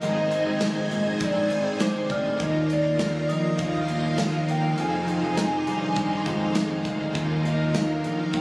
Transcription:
0.00 0.45 G#1 loud
0.00 1.20 G#2 medium
0.00 2.39 G#2 medium
0.00 1.14 D#3 medium
0.00 2.38 D#3 medium
0.00 1.19 G#3 medium
0.00 2.35 D#4 medium
0.00 0.60 D#4 medium
0.00 2.37 G#4 medium
0.00 2.37 C5 medium
0.00 1.27 D#5 loud
0.00 0.28 G#5 medium
0.00 2.38 G#5 medium
0.00 0.28 C6 medium
0.00 closed hi-hat medium
0.05 1.21 C4 medium
0.05 1.23 D#4 medium
0.05 1.24 G#4 medium
0.31 1.49 C4 medium
0.31 closed hi-hat medium
0.46 0.89 G#1 loud
0.60 1.20 D#4 medium
0.60 snare loud
0.60 closed hi-hat medium
0.60 tambourine medium
0.90 1.47 A#1 medium
0.90 1.79 G#3 medium
0.90 closed hi-hat medium
1.20 1.78 G#3 medium
1.20 1.80 C4 medium
1.20 2.40 D#4 medium
1.20 1.82 D#4 medium
1.20 kick loud
1.20 closed hi-hat medium
1.25 1.83 G#4 medium
1.25 1.84 D5 loud
1.50 2.07 G#1 loud
1.50 2.09 C4 medium
1.50 closed hi-hat medium
1.80 2.37 G#3 medium
1.80 2.46 G#3 medium
1.80 2.40 C4 medium
1.80 2.43 D#4 medium
1.80 2.13 C5 medium
1.80 2.66 D6 medium
1.80 snare loud
1.80 closed hi-hat medium
1.80 tambourine medium
1.84 2.42 G#4 medium
2.10 2.38 D2 medium
2.10 2.46 C4 medium
2.10 2.40 D5 medium
2.10 2.66 F6 medium
2.10 kick medium
2.10 closed hi-hat medium
2.38 3.25 D#2 loud
2.38 3.57 D#3 medium
2.38 4.81 D#3 medium
2.38 3.59 A#3 medium
2.38 8.41 D#4 medium
2.38 2.99 D#4 medium
2.38 4.75 F4 medium
2.38 4.75 A#4 medium
2.38 8.41 F5 medium
2.38 kick loud
2.38 closed hi-hat medium
2.43 3.61 D#4 medium
2.43 3.62 F4 medium
2.43 2.74 D#5 loud
2.69 3.88 A#3 medium
2.69 3.33 D5 loud
2.69 closed hi-hat medium
2.99 3.59 D#4 medium
2.99 snare loud
2.99 closed hi-hat medium
2.99 tambourine medium
3.29 3.57 A#1 loud
3.29 4.18 F3 medium
3.29 3.63 D#5 loud
3.29 5.03 D#6 medium
3.29 closed hi-hat medium
3.58 4.74 D#2 loud
3.58 4.17 D#3 medium
3.58 4.18 A#3 medium
3.58 4.79 D#4 medium
3.58 kick loud
3.58 closed hi-hat medium
3.62 4.21 D#4 medium
3.62 4.20 F4 medium
3.62 4.52 F5 loud
3.88 4.48 A#3 medium
3.88 closed hi-hat soft
4.17 4.79 D#3 medium
4.17 5.40 F3 medium
4.17 4.78 A#3 medium
4.17 4.82 D#4 medium
4.17 snare loud
4.17 closed hi-hat medium
4.17 tambourine medium
4.22 4.82 F4 medium
4.49 4.84 A#3 medium
4.49 4.79 G5 loud
4.49 closed hi-hat medium
4.76 5.95 F2 medium
4.76 5.20 F2 loud
4.76 7.16 F2 medium
4.76 5.96 C3 medium
4.76 5.95 D#3 medium
4.76 5.37 D#4 medium
4.76 7.13 G#4 medium
4.76 7.13 C5 medium
4.76 closed hi-hat medium
4.80 5.97 G#3 medium
4.80 5.98 C4 medium
4.80 6.01 F4 medium
4.80 6.83 G#5 loud
5.08 closed hi-hat medium
5.22 5.64 F2 loud
5.36 5.96 D#4 medium
5.36 7.40 A#5 medium
5.36 snare loud
5.36 closed hi-hat medium
5.36 tambourine medium
5.58 7.59 D6 medium
5.67 6.23 G2 medium
5.67 6.55 D#3 medium
5.67 closed hi-hat medium
5.96 6.54 D#3 medium
5.96 6.56 G#3 medium
5.96 6.57 C4 medium
5.96 7.15 D#4 medium
5.96 7.42 G#5 medium
5.96 kick loud
5.96 closed hi-hat medium
6.01 6.59 F4 medium
6.18 7.59 C6 medium
6.26 6.83 F2 medium
6.26 6.84 G#3 medium
6.26 kick medium
6.26 closed hi-hat soft
6.55 7.12 D#3 medium
6.55 7.15 D#3 medium
6.55 7.15 G#3 medium
6.55 7.16 C4 medium
6.55 snare loud
6.55 closed hi-hat medium
6.55 tambourine medium
6.60 7.20 F4 medium
6.85 7.14 D2 loud
6.85 7.21 G#3 medium
6.85 kick medium
6.85 closed hi-hat medium
7.13 8.00 D#2 loud
7.13 8.33 D#3 medium
7.13 8.41 D#3 medium
7.13 8.34 A#3 medium
7.13 7.73 D#4 medium
7.13 8.41 F4 medium
7.13 8.41 A#4 medium
7.13 kick loud
7.13 closed hi-hat medium
7.18 8.36 D#4 medium
7.18 8.36 F4 medium
7.45 8.41 A#3 medium
7.45 7.79 D#5 medium
7.45 closed hi-hat medium
7.74 8.33 D#4 medium
7.74 8.38 F5 medium
7.74 snare loud
7.74 closed hi-hat medium
7.74 tambourine medium
8.04 8.32 A#1 medium
8.04 8.41 F3 medium
8.04 closed hi-hat medium
8.33 8.41 D#2 loud
8.33 8.41 D#3 medium
8.33 8.41 A#3 medium
8.33 8.41 D#4 medium
8.33 8.41 G5 loud
8.33 kick loud
8.33 closed hi-hat medium

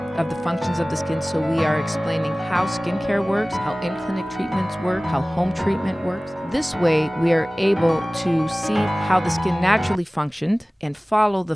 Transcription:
0.00 0.58 G#1 medium
0.00 0.20 B3 medium
0.00 0.12 B4 medium
0.00 0.12 C#5 medium
0.00 0.29 G#5 loud
0.12 0.39 B4 medium
0.29 0.55 G#5 medium
0.37 0.57 B3 medium
0.45 0.61 E5 medium
0.61 1.55 F#1 loud
0.61 0.88 A5 loud
0.78 1.04 C#5 medium
0.95 1.18 C#4 medium
0.95 1.10 D#5 medium
1.11 1.36 C#5 medium
1.27 1.52 A5 medium
1.35 1.53 C#4 medium
1.43 1.58 E5 medium
1.58 2.53 A1 loud
1.58 1.83 C#6 loud
1.74 2.00 C#5 medium
1.90 2.14 C#4 medium
1.90 2.07 D#5 medium
2.07 2.33 C#5 medium
2.23 2.49 C#6 medium
2.31 2.51 C#4 medium
2.39 2.55 F#5 medium
2.55 3.49 A#1 loud
2.55 2.81 C#6 loud
2.72 2.97 C#5 medium
2.88 3.11 C#4 medium
2.88 3.04 D#5 medium
3.04 3.30 C#5 medium
3.20 3.46 C#6 medium
3.28 3.48 C#4 medium
3.37 3.53 F#5 medium
3.52 4.49 B1 loud
3.52 3.79 B5 loud
3.69 3.95 D#5 medium
3.86 4.02 E5 medium
3.90 4.10 D#4 medium
4.02 4.29 D#5 medium
4.19 4.45 B5 medium
4.27 4.47 D#4 medium
4.35 4.52 F#5 medium
4.52 5.02 G#1 loud
4.52 4.79 B5 loud
4.69 4.97 D#5 medium
4.85 5.03 E5 medium
4.91 5.04 D#4 medium
5.04 5.58 E2 medium
5.04 5.33 B5 loud
5.22 5.52 C#5 medium
5.40 5.59 D#5 medium
5.45 5.59 C#4 medium
5.58 6.69 F#1 medium
5.58 6.70 F#2 medium
5.58 5.90 A#5 loud
5.78 6.09 C#5 medium
5.98 6.17 D#5 medium
6.02 6.26 C#4 medium
6.17 6.48 C#5 medium
6.36 6.66 A#5 medium
6.46 6.68 C#4 medium
6.55 6.72 F#5 medium
6.73 7.73 B1 medium
6.73 6.95 F#5 medium
6.86 7.08 B5 medium
7.00 7.21 F#5 medium
7.13 7.34 B4 medium
7.26 7.46 F#5 medium
7.38 7.59 B5 medium
7.51 7.71 F#5 medium
7.64 7.76 D#4 medium
7.64 7.76 B4 medium
7.76 8.72 A#1 loud
7.76 7.96 G5 medium
7.89 8.08 C#6 loud
8.01 8.21 G5 medium
8.14 8.33 C#5 medium
8.27 8.46 G5 medium
8.39 8.58 C#6 medium
8.51 8.71 G5 loud
8.63 8.75 D#4 loud
8.63 8.75 C#5 loud
8.75 9.24 G#1 loud
8.75 8.95 G#5 loud
8.87 9.07 B5 loud
9.00 9.20 G#5 medium
9.13 9.25 B4 loud
9.25 9.76 E2 loud
9.25 9.46 G#5 loud
9.38 9.59 B5 loud
9.51 9.72 G#5 loud
9.64 9.77 B4 medium
9.77 9.95 F#1 loud
9.77 9.95 F#2 loud
9.77 9.95 F#5 medium
9.91 9.95 A#5 loud

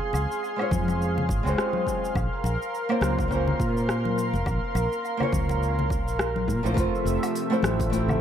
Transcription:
0.00 0.54 G#3 medium
0.00 0.55 C4 medium
0.00 0.55 C#4 medium
0.00 0.56 F4 medium
0.00 2.12 G#4 medium
0.00 0.57 C5 medium
0.00 6.73 F5 medium
0.00 2.12 C6 medium
0.13 0.25 C#2 medium
0.13 muted conga soft
0.13 cabasa medium
0.13 low woodblock medium
0.32 cabasa soft
0.44 cabasa soft
0.56 1.40 G#3 medium
0.56 1.42 C#4 medium
0.56 1.41 C5 medium
0.56 low woodblock medium
0.61 1.43 F4 medium
0.61 1.43 C#5 medium
0.71 1.30 F2 medium
0.71 kick loud
0.71 muted conga soft
0.71 high conga loud
0.71 cabasa medium
0.88 muted conga medium
0.88 cabasa soft
1.02 cabasa soft
1.18 muted conga soft
1.18 low conga medium
1.29 1.40 G#1 medium
1.29 kick loud
1.29 cabasa medium
1.43 1.54 C#2 loud
1.43 2.13 G#3 medium
1.43 2.14 C4 medium
1.43 2.14 C#4 medium
1.43 2.15 F4 medium
1.43 cabasa soft
1.49 2.16 C5 medium
1.58 cross-stick medium
1.58 cabasa soft
1.73 high conga medium
1.87 kick medium
1.87 cabasa medium
2.05 cabasa soft
2.15 2.27 A#1 medium
2.15 6.74 A#4 medium
2.15 6.74 C6 medium
2.15 kick loud
2.15 cabasa soft
2.15 low woodblock medium
2.44 2.56 A#1 medium
2.44 muted conga medium
2.44 cabasa medium
2.62 cabasa soft
2.75 cabasa soft
2.89 3.27 A#3 medium
2.89 3.28 C4 medium
2.89 3.28 C#4 medium
2.89 3.29 F4 medium
2.89 3.29 C5 loud
2.89 low woodblock medium
3.01 3.53 C#2 medium
3.01 cross-stick medium
3.01 muted conga soft
3.01 high conga medium
3.01 cabasa medium
3.19 kick loud
3.19 cabasa soft
3.28 5.15 A#3 medium
3.28 5.16 C4 medium
3.28 5.16 C#4 medium
3.28 5.17 F4 medium
3.28 kick medium
3.28 cabasa soft
3.33 5.18 C5 medium
3.48 low conga medium
3.60 4.35 A#2 medium
3.60 kick medium
3.60 cabasa medium
3.77 cabasa soft
3.89 cross-stick medium
3.89 cabasa soft
4.05 high conga medium
4.18 cabasa medium
4.33 4.42 F1 medium
4.33 muted conga medium
4.33 cabasa soft
4.46 4.58 A#1 medium
4.46 kick loud
4.46 cabasa soft
4.46 low woodblock medium
4.75 4.87 A#1 medium
4.75 muted conga soft
4.75 cabasa medium
4.75 low woodblock medium
4.92 cabasa soft
5.05 cabasa soft
5.17 6.02 A#3 medium
5.17 6.03 C#4 medium
5.17 6.02 C5 medium
5.17 low conga medium
5.17 low woodblock medium
5.21 6.04 F4 medium
5.21 6.04 C#5 medium
5.32 6.06 C#2 medium
5.32 kick loud
5.32 muted conga medium
5.32 high conga medium
5.32 cabasa medium
5.49 muted conga medium
5.49 cabasa soft
5.63 cabasa soft
5.79 muted conga medium
5.79 low conga medium
5.90 kick medium
5.90 cabasa medium
6.06 6.50 A#1 loud
6.06 cabasa soft
6.19 cross-stick medium
6.19 cabasa soft
6.36 high conga medium
6.48 6.60 A#2 loud
6.48 kick medium
6.48 cabasa medium
6.63 6.73 A#1 medium
6.63 7.05 F3 medium
6.63 6.73 A3 medium
6.63 6.74 C4 medium
6.63 6.75 E4 medium
6.63 6.78 C5 loud
6.63 cabasa soft
6.74 6.89 F1 medium
6.74 8.21 C3 medium
6.74 8.21 F3 medium
6.74 7.43 A3 medium
6.74 8.21 A3 medium
6.74 7.44 C4 medium
6.74 8.21 E5 medium
6.74 kick loud
6.74 open hi-hat medium
6.78 7.45 F4 medium
6.78 7.46 C5 loud
6.78 cabasa soft
6.95 cabasa soft
7.05 7.17 F1 medium
7.05 open hi-hat soft
7.05 cabasa medium
7.23 open hi-hat soft
7.23 cabasa soft
7.23 low woodblock medium
7.35 open hi-hat medium
7.35 cabasa soft
7.50 7.89 A3 loud
7.50 7.89 C4 medium
7.50 7.90 E4 medium
7.50 7.90 F4 medium
7.50 7.90 C5 loud
7.50 cabasa soft
7.63 8.15 A1 medium
7.63 cross-stick medium
7.63 open hi-hat soft
7.63 high conga medium
7.63 cabasa medium
7.80 kick loud
7.80 open hi-hat soft
7.80 muted conga medium
7.80 cabasa soft
7.90 8.21 A3 medium
7.90 8.21 C4 medium
7.90 8.21 E4 medium
7.90 open hi-hat medium
7.94 8.21 F4 medium
7.94 8.21 C5 medium
7.94 cabasa soft
8.09 low conga loud
8.09 cabasa soft
8.09 low woodblock medium

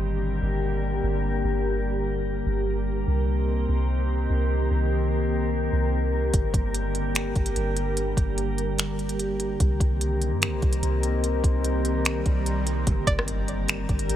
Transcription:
0.00 0.39 G1 loud
0.00 3.04 D3 medium
0.00 3.04 G3 medium
0.00 9.56 A#3 medium
0.00 3.04 G4 medium
0.00 9.56 A#4 medium
0.42 1.01 G1 loud
1.03 1.42 G1 loud
1.44 2.42 G1 loud
2.46 3.05 G1 medium
3.07 3.66 C2 loud
3.07 6.30 D#3 medium
3.07 6.30 C4 medium
3.07 6.30 G4 medium
3.69 4.27 C2 loud
4.30 4.69 C2 loud
4.71 5.69 C2 loud
5.72 6.31 C2 loud
6.34 6.53 G1 loud
6.34 9.57 D3 medium
6.34 9.57 G3 medium
6.34 12.83 G4 medium
6.34 kick loud
6.34 closed hi-hat medium
6.54 7.32 G1 loud
6.54 kick loud
6.54 closed hi-hat medium
6.74 closed hi-hat medium
6.95 closed hi-hat medium
7.15 finger snap loud
7.15 closed hi-hat medium
7.36 7.55 G1 loud
7.36 kick medium
7.36 closed hi-hat soft
7.46 closed hi-hat medium
7.56 8.15 G1 loud
7.56 closed hi-hat medium
7.77 closed hi-hat medium
7.97 closed hi-hat medium
8.17 9.56 G1 loud
8.17 kick medium
8.17 closed hi-hat medium
8.38 closed hi-hat medium
8.58 closed hi-hat medium
8.78 finger snap loud
8.78 closed hi-hat medium
8.99 closed hi-hat soft
9.09 closed hi-hat medium
9.19 closed hi-hat medium
9.40 closed hi-hat medium
9.60 9.80 C2 loud
9.60 12.83 D#3 medium
9.60 12.83 A#3 medium
9.60 12.83 C4 medium
9.60 12.83 A#4 medium
9.60 kick loud
9.60 closed hi-hat medium
9.60 swell medium
9.80 10.33 C2 loud
9.80 kick medium
9.80 closed hi-hat medium
10.01 closed hi-hat medium
10.22 closed hi-hat medium
10.32 10.48 G2 loud
10.42 finger snap loud
10.42 closed hi-hat medium
10.47 10.62 C2 loud
10.62 10.82 C2 loud
10.62 kick medium
10.62 closed hi-hat soft
10.73 closed hi-hat medium
10.83 11.41 C2 loud
10.83 closed hi-hat medium
11.03 closed hi-hat medium
11.24 closed hi-hat medium
11.44 12.22 C2 loud
11.44 kick medium
11.44 closed hi-hat medium
11.64 closed hi-hat medium
11.85 closed hi-hat medium
12.05 finger snap loud
12.05 closed hi-hat medium
12.26 12.85 C2 loud
12.26 kick medium
12.26 closed hi-hat medium
12.46 closed hi-hat medium
12.67 closed hi-hat medium
12.87 13.06 G1 loud
12.87 14.16 D3 medium
12.87 14.16 G3 medium
12.87 14.16 A#3 medium
12.87 14.16 G4 medium
12.87 14.16 A#4 medium
12.87 kick loud
12.87 closed hi-hat medium
12.87 impact medium
13.07 13.86 G1 loud
13.07 13.65 D5 medium
13.07 kick loud
13.07 closed hi-hat medium
13.19 cross-stick loud
13.28 closed hi-hat medium
13.48 closed hi-hat medium
13.68 finger snap loud
13.68 closed hi-hat medium
13.89 14.09 G1 loud
13.89 kick medium
13.89 closed hi-hat soft
13.99 closed hi-hat medium
14.09 14.16 G1 loud
14.09 closed hi-hat medium

